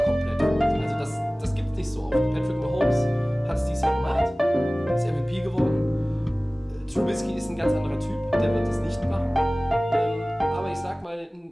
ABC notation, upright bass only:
X:1
M:4/4
L:1/8
Q:"Swing 16ths" 1/4=87
K:Bb
V:1 name="Upright bass" clef=bass
F,,,2 A,,,2 G,,,2 _C,,2 | B,,,2 C,,2 F,,2 B,,,2 | A,,,2 G,,,2 _A,,,2 A,,,2 | G,,,2 F,,,2 A,,,2 _G,,,2 |]